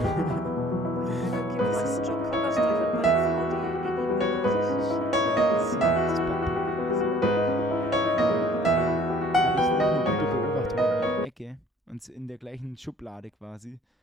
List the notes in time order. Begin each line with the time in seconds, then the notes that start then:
0.04 E2 G4
0.18 F#3
0.30 E4
0.45 B3
0.57 B2
0.71 F#3
0.85 E4
0.96 B3
1.09 B2
1.22 F#3
1.33 E4 C#5
1.48 B3
1.59 G#2 B4
1.72 D#4
1.84 C#4
1.97 D#4
2.07 E4
2.21 D#4
2.33 E4 C#5
2.46 D#4
2.57 A#3 D#5
2.70 G#3
2.81 D#4
2.93 A#3
3.04 E2 E5
3.14 F#4
3.25 E4
3.37 F#4
3.51 G4
3.63 F#4
3.75 G4
3.85 F#4
3.98 B3
4.09 G3
4.20 F#4 C#5
4.34 B3
4.44 G#2 B4
4.55 D#4
4.69 C#4
4.78 D#4
4.90 E4
5.01 D#4
5.13 E4 C#5
5.26 D#4
5.37 A#3 D#5
5.50 G#3
5.61 D#4
5.72 A#3
5.81 E2 E5
5.96 F#4
6.08 E4
6.18 F#4
6.31 G4
6.42 F#4
6.56 G4
6.67 F#4
6.78 B3
6.90 G3
7.00 F#4
7.12 B3
7.22 G#2 B4
7.37 D#4
7.47 C#4
7.58 D#4
7.71 E4
7.83 D#4
7.92 E4 C#5
8.06 D#4
8.18 A#3 D#5
8.30 G#3
8.42 D#4
8.54 A#3
8.65 E2 E5
8.77 F#4
8.87 E4
8.99 F#4
9.10 G4
9.21 F#4
9.34 G4 F#5
9.47 F#4
9.57 B3 G5
9.71 G3
9.80 F#4 D#5
9.95 B3
10.06 G#2 C#5
10.19 A#4
10.32 G#4
10.43 A#4
10.55 B4
10.66 A#4
10.78 B4 D#5
10.91 A#4
11.02 B3 C#5
11.18 G#3